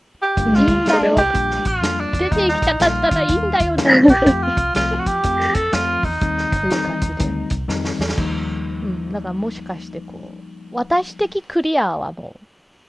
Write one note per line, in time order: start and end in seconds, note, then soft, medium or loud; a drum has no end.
0.22 0.57 G4 medium
0.37 0.60 G1 loud
0.37 0.70 G3 medium
0.37 0.70 A#3 medium
0.37 0.70 D4 medium
0.37 0.70 F4 medium
0.37 kick medium
0.37 closed hi-hat medium
0.54 0.87 F4 medium
0.54 snare soft
0.68 0.81 D2 medium
0.68 kick medium
0.68 closed hi-hat medium
0.85 1.18 G3 medium
0.85 1.18 A#3 medium
0.85 1.18 D4 medium
0.85 1.18 F4 medium
0.85 1.02 F4 medium
0.85 snare medium
0.85 closed hi-hat medium
1.01 muted fingered electric bass stroke soft
1.17 1.30 C2 medium
1.17 1.69 G4 loud
1.17 kick medium
1.17 closed hi-hat medium
1.33 1.57 A#1 medium
1.33 1.66 G3 medium
1.33 1.66 A#3 medium
1.33 1.66 D4 medium
1.33 1.67 F4 medium
1.33 kick medium
1.33 closed hi-hat medium
1.51 snare soft
1.65 1.78 A1 medium
1.65 2.02 F4 medium
1.65 kick medium
1.65 closed hi-hat medium
1.81 2.04 F2 medium
1.81 2.15 G3 medium
1.81 2.15 A#3 medium
1.81 2.15 D4 medium
1.81 2.15 F4 medium
1.81 snare loud
1.81 closed hi-hat medium
2.00 2.34 D4 medium
2.13 2.26 E2 medium
2.13 kick medium
2.13 closed hi-hat medium
2.31 2.54 D#2 medium
2.31 2.64 G3 medium
2.31 2.64 A#3 medium
2.31 2.64 D#4 medium
2.31 2.47 D#4 medium
2.31 2.64 F4 medium
2.31 kick loud
2.31 closed hi-hat medium
2.48 2.83 D#4 medium
2.48 snare soft
2.62 2.75 A#1 medium
2.62 kick medium
2.62 closed hi-hat medium
2.80 3.02 A#1 medium
2.80 3.13 G3 medium
2.80 3.13 A#3 medium
2.80 3.13 D#4 medium
2.80 3.13 F4 medium
2.80 3.79 F4 medium
2.80 snare loud
2.80 closed hi-hat medium
3.11 3.24 D#3 medium
3.11 kick medium
3.11 closed hi-hat medium
3.28 3.52 D#2 medium
3.28 3.61 G3 medium
3.28 3.61 A#3 medium
3.28 3.61 D#4 medium
3.28 3.62 F4 medium
3.28 kick medium
3.28 closed hi-hat medium
3.60 3.79 D#2 medium
3.60 kick medium
3.60 closed hi-hat medium
3.77 4.00 D#3 medium
3.77 4.10 G3 medium
3.77 4.10 A#3 medium
3.77 4.10 D#4 medium
3.77 4.11 F4 medium
3.77 snare loud
3.77 closed hi-hat medium
4.08 4.21 A#1 medium
4.08 4.44 G4 medium
4.08 kick medium
4.08 closed hi-hat medium
4.26 4.49 F2 medium
4.26 4.59 F3 medium
4.26 4.59 A3 medium
4.26 4.59 C4 medium
4.26 4.59 F4 medium
4.26 kick loud
4.26 closed hi-hat medium
4.43 4.75 F4 medium
4.57 4.70 C2 medium
4.57 kick medium
4.57 closed hi-hat medium
4.75 4.98 C2 medium
4.75 5.08 F3 medium
4.75 5.08 A3 medium
4.75 5.08 C4 medium
4.75 5.08 F4 medium
4.75 5.01 F4 medium
4.75 snare loud
4.75 closed hi-hat medium
4.99 5.09 F#4 medium
5.06 5.19 F3 medium
5.06 5.56 G4 loud
5.06 kick medium
5.06 closed hi-hat medium
5.23 5.47 F2 medium
5.23 5.57 F3 medium
5.23 5.57 A3 soft
5.23 5.57 C4 medium
5.23 5.57 F4 medium
5.23 kick medium
5.23 closed hi-hat medium
5.40 snare soft
5.54 5.68 F2 medium
5.54 5.75 A4 medium
5.54 kick medium
5.54 closed hi-hat medium
5.72 5.96 F2 medium
5.72 6.05 F3 medium
5.72 6.05 A3 medium
5.72 6.06 C4 medium
5.72 6.06 F4 medium
5.72 snare loud
5.72 closed hi-hat medium
6.03 6.17 E2 medium
6.03 7.69 D#4 medium
6.03 kick medium
6.03 open hi-hat soft
6.21 6.44 D#2 medium
6.21 6.55 D#3 medium
6.21 6.55 G3 medium
6.21 6.55 C4 medium
6.21 6.55 D#4 medium
6.21 kick loud
6.21 closed hi-hat medium
6.38 snare soft
6.52 6.65 G1 medium
6.52 kick loud
6.52 closed hi-hat medium
6.70 7.03 D#3 medium
6.70 7.04 G3 medium
6.70 7.03 C4 medium
6.70 7.04 D#4 medium
6.70 snare loud
6.70 closed hi-hat medium
6.87 muted fingered electric bass stroke soft
7.01 7.15 D#2 medium
7.01 kick medium
7.01 closed hi-hat medium
7.19 7.43 D2 medium
7.19 7.52 D#3 medium
7.19 7.52 G3 medium
7.19 7.53 C4 medium
7.19 7.53 D#4 medium
7.19 kick loud
7.19 closed hi-hat medium
7.50 7.64 C2 medium
7.50 kick medium
7.50 closed hi-hat medium
7.68 7.91 F2 medium
7.68 8.01 D#3 medium
7.68 8.01 G3 medium
7.68 8.01 C4 medium
7.68 8.01 D#4 medium
7.68 snare medium
7.85 snare medium
7.99 8.12 E2 medium
7.99 snare medium
8.09 snare medium
8.16 11.32 D#2 medium
8.16 11.30 F3 medium
8.16 11.32 G3 medium
8.16 11.33 A#3 medium
8.16 11.34 D#4 medium
8.16 kick loud
8.16 crash medium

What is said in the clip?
うんいいんだよ。出て行きたかったらいいんだよ、という感じで。うん、だからもしかしてこう、私的クリアはもう、